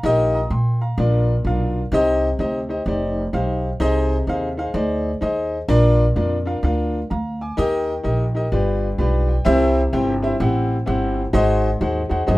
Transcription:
0.00 0.43 A#1 loud
0.00 0.38 D#4 loud
0.00 0.32 F5 medium
0.00 0.31 A#5 medium
0.04 0.77 A#2 medium
0.04 0.38 G4 loud
0.04 0.39 A#4 loud
0.04 0.39 D#5 loud
0.34 0.50 A#5 medium
0.34 0.50 D#6 medium
0.50 0.90 A#2 medium
0.50 0.80 G5 medium
0.50 0.79 C6 medium
0.81 1.26 F5 medium
0.81 1.26 A#5 medium
0.98 1.38 A#1 loud
0.98 1.71 A#2 medium
0.98 1.33 D4 medium
0.98 1.33 F4 medium
0.98 1.33 A#4 medium
0.98 1.33 D5 medium
1.45 1.85 B1 medium
1.45 1.80 D4 medium
1.45 1.80 F4 medium
1.45 1.80 A#4 medium
1.45 1.81 F5 medium
1.92 2.32 C2 loud
1.92 2.66 C3 medium
1.92 2.27 D#4 loud
1.92 2.27 G4 loud
1.92 2.27 C5 loud
1.92 2.28 D#5 loud
2.39 2.79 D2 medium
2.39 2.58 D#4 medium
2.39 2.59 G4 medium
2.39 2.59 C5 medium
2.39 2.59 D#5 medium
2.69 2.80 D#4 medium
2.69 2.80 G4 medium
2.69 2.80 C5 medium
2.69 2.81 D#5 medium
2.86 3.26 F1 loud
2.86 3.21 D#4 medium
2.86 3.21 G4 medium
2.86 3.22 C5 medium
2.86 3.22 D5 medium
3.33 3.73 B1 medium
3.33 3.68 D#4 medium
3.33 3.68 G4 medium
3.33 3.68 C5 medium
3.33 3.69 F5 medium
3.80 4.20 C2 loud
3.80 4.54 C3 medium
3.80 4.15 D#4 loud
3.80 4.15 G#4 loud
3.80 4.15 C5 loud
3.80 4.16 D#5 loud
4.27 4.67 D#2 medium
4.27 4.47 D#4 medium
4.27 4.47 G#4 medium
4.27 4.47 C5 medium
4.27 4.48 F5 medium
4.57 4.68 D#4 medium
4.57 4.69 G#4 medium
4.57 4.69 C5 medium
4.57 4.69 F5 medium
4.74 5.14 D2 loud
4.74 5.09 D#4 medium
4.74 5.09 G#4 medium
4.74 5.10 C5 medium
4.74 5.10 D5 medium
5.21 5.62 D#2 medium
5.21 5.56 D#4 medium
5.21 5.56 G#4 medium
5.21 5.57 C5 medium
5.21 5.57 D#5 medium
5.68 6.09 A#1 loud
5.68 6.42 A#2 medium
5.68 6.04 D4 loud
5.68 6.04 F4 loud
5.68 6.04 A#4 loud
5.68 6.04 D5 loud
6.16 6.56 F2 loud
6.16 6.35 D4 medium
6.16 6.36 F4 medium
6.16 6.36 A#4 medium
6.16 6.36 D5 medium
6.46 6.57 D4 medium
6.46 6.57 F4 medium
6.46 6.57 A#4 medium
6.46 6.57 F5 medium
6.63 7.03 D2 medium
6.63 6.98 D4 medium
6.63 6.98 F4 medium
6.63 6.98 A#4 medium
6.63 6.99 F5 medium
7.10 7.51 D2 medium
7.10 7.40 F5 medium
7.10 7.39 A#5 medium
7.41 7.86 G#5 medium
7.41 7.86 D6 medium
7.57 7.98 D#2 loud
7.57 8.31 D#3 medium
7.57 7.92 D#4 loud
7.57 7.92 G4 loud
7.57 7.92 A#4 loud
7.57 7.93 D#5 loud
8.04 8.44 A#1 medium
8.04 8.23 D#4 medium
8.04 8.23 G4 medium
8.04 8.24 A#4 medium
8.04 8.24 D#5 medium
8.35 8.45 D#4 medium
8.35 8.46 G4 medium
8.35 8.46 A#4 medium
8.35 8.46 D#5 medium
8.52 8.92 G1 loud
8.52 9.25 G2 medium
8.52 8.86 F4 medium
8.52 8.86 G4 medium
8.52 8.87 B4 medium
8.52 8.87 D5 medium
8.98 9.38 B1 medium
8.98 9.33 F4 medium
8.98 9.33 G4 medium
8.98 9.34 B4 medium
8.98 9.34 D5 medium
8.98 9.27 B5 medium
9.29 9.44 G5 medium
9.45 9.86 C2 loud
9.45 10.19 C3 medium
9.45 9.80 C4 loud
9.45 9.80 E4 loud
9.45 9.80 G4 loud
9.45 9.80 C5 loud
9.45 9.80 E5 loud
9.93 10.33 G1 loud
9.93 10.12 C4 medium
9.93 10.12 E4 medium
9.93 10.12 G4 medium
9.93 10.12 C5 medium
9.93 10.12 G5 loud
10.22 10.33 C4 medium
10.22 10.33 E4 medium
10.22 10.34 G4 medium
10.22 10.34 C5 medium
10.22 10.34 E5 medium
10.40 10.80 A1 loud
10.40 10.74 C4 medium
10.40 10.74 E4 medium
10.40 10.75 G4 medium
10.40 10.75 C5 medium
10.40 10.75 F#5 medium
10.86 11.27 G1 loud
10.86 11.21 C4 medium
10.86 11.21 E4 medium
10.86 11.21 G4 medium
10.86 11.22 C5 medium
10.86 11.22 F#5 medium
11.33 11.73 G#1 loud
11.33 12.07 G#2 medium
11.33 11.68 D#4 loud
11.33 11.68 F#4 loud
11.33 11.68 G#4 loud
11.33 11.69 C5 loud
11.33 11.69 D#5 loud
11.81 12.06 D#2 loud
11.81 12.00 D#4 medium
11.81 12.00 F#4 medium
11.81 12.00 G#4 medium
11.81 12.00 C5 medium
11.81 12.00 F#5 loud
12.09 12.25 E2 medium
12.09 12.21 D#4 medium
12.09 12.21 F#4 medium
12.09 12.21 G#4 medium
12.09 12.21 C5 medium
12.09 12.22 F#5 medium
12.27 12.37 F#2 loud
12.27 12.37 D#4 medium
12.27 12.37 F#4 medium
12.27 12.37 G#4 medium
12.27 12.37 C5 medium
12.27 12.37 D#5 loud

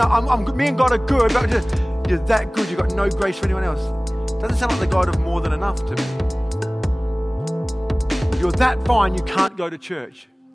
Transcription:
0.00 0.57 A1 loud
0.00 1.69 E3 medium
0.00 5.09 A3 medium
0.00 5.09 C4 medium
0.00 5.09 A4 medium
0.00 kick loud
0.00 closed hi-hat medium
0.56 0.84 E3 medium
0.67 closed hi-hat medium
0.82 1.08 A1 loud
0.88 closed hi-hat medium
1.09 1.40 G1 loud
1.09 kick medium
1.20 closed hi-hat medium
1.30 snare loud
1.30 clap medium
1.41 1.51 E2 loud
1.41 kick loud
1.51 1.72 A1 loud
1.51 kick medium
1.51 cross-stick medium
1.51 snare medium
1.51 closed hi-hat medium
1.62 closed hi-hat medium
1.69 1.96 A1 loud
1.69 8.50 E3 medium
1.69 kick loud
1.69 closed hi-hat medium
1.76 closed hi-hat medium
1.94 2.04 C2 loud
2.05 2.46 A1 loud
2.05 kick medium
2.37 closed hi-hat medium
2.58 snare loud
2.58 clap medium
2.58 closed hi-hat medium
2.79 3.20 A1 loud
2.79 kick medium
2.90 closed hi-hat medium
3.11 closed hi-hat medium
3.22 cross-stick medium
3.22 closed hi-hat medium
3.43 4.45 A1 loud
3.43 kick loud
3.43 closed hi-hat medium
4.07 closed hi-hat medium
4.28 closed hi-hat medium
4.49 4.72 A1 loud
4.49 kick medium
4.60 closed hi-hat medium
4.70 4.81 A2 loud
4.70 snare loud
4.70 clap loud
4.81 4.92 A1 loud
4.81 kick loud
4.92 5.12 E2 loud
4.92 kick medium
4.92 cross-stick medium
4.92 closed hi-hat medium
5.03 closed hi-hat medium
5.13 5.44 A1 loud
5.13 9.48 A3 medium
5.13 9.48 C4 medium
5.13 9.48 A4 medium
5.13 kick loud
5.13 closed hi-hat medium
5.45 5.89 A1 loud
5.45 kick medium
5.77 closed hi-hat medium
5.88 6.18 C3 loud
5.98 snare loud
5.98 clap medium
5.98 closed hi-hat medium
6.20 6.53 A1 loud
6.20 kick medium
6.30 closed hi-hat medium
6.52 6.82 A2 loud
6.52 closed hi-hat medium
6.62 cross-stick medium
6.62 closed hi-hat medium
6.83 7.38 A1 loud
6.83 kick loud
6.83 closed hi-hat medium
7.37 7.65 E3 loud
7.47 closed hi-hat medium
7.63 7.89 A1 loud
7.69 closed hi-hat medium
7.90 8.21 G1 loud
7.90 kick medium
8.01 closed hi-hat medium
8.11 snare loud
8.11 clap medium
8.22 8.32 E2 loud
8.22 kick loud
8.32 8.53 A1 loud
8.32 kick medium
8.32 cross-stick medium
8.32 snare medium
8.32 closed hi-hat medium
8.43 closed hi-hat medium
8.50 8.77 A1 loud
8.50 9.48 E3 medium
8.50 kick loud
8.50 closed hi-hat medium
8.57 closed hi-hat medium
8.75 8.85 C2 loud
8.86 9.26 A1 loud
8.86 kick medium
9.18 closed hi-hat medium
9.38 snare loud
9.38 clap medium
9.38 closed hi-hat medium

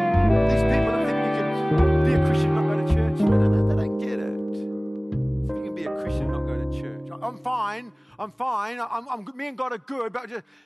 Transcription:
0.00 0.26 C#3 medium
0.00 0.25 F#3 medium
0.00 0.26 F#3 medium
0.00 0.22 G#3 medium
0.00 0.26 A#3 medium
0.00 0.24 D#4 medium
0.00 0.29 F4 loud
0.00 0.27 A#4 medium
0.00 0.31 C#5 medium
0.14 0.30 F#1 medium
0.24 1.72 A3 medium
0.24 1.73 E4 medium
0.29 0.80 A1 medium
0.29 1.76 D3 medium
0.29 1.76 B3 medium
0.29 1.05 E4 loud
0.29 3.22 G4 medium
0.29 1.75 G4 medium
0.33 1.76 B4 medium
0.33 1.78 D5 medium
1.04 1.52 D4 medium
1.71 3.19 D#3 medium
1.71 3.21 D#4 medium
1.77 2.10 D#2 medium
1.77 3.24 D#3 medium
1.77 3.24 C#4 medium
1.77 3.22 F4 medium
1.77 2.48 G4 medium
1.77 3.24 G4 medium
1.83 3.26 C#5 medium
2.15 2.47 F2 medium
2.89 3.07 D#2 loud
3.20 6.15 G#3 medium
3.20 5.42 D#4 medium
3.26 3.76 G#1 loud
3.26 5.44 G4 medium
3.26 5.45 A#4 medium
3.32 5.47 C5 medium
5.12 5.44 C2 medium
5.49 5.84 D#4 medium
5.49 5.84 C5 medium
5.86 6.06 G4 medium
5.86 6.05 D#5 medium
6.07 6.20 C2 medium
6.07 6.21 D#4 soft
6.07 6.27 C5 medium
6.16 9.11 C#3 medium
6.16 9.13 C#4 medium
6.22 6.73 C#2 medium
6.22 9.14 D#4 medium
6.22 6.31 E4 medium
6.29 9.19 F4 medium
6.29 9.18 C5 medium
8.08 8.40 A#1 medium
8.82 9.00 C2 medium

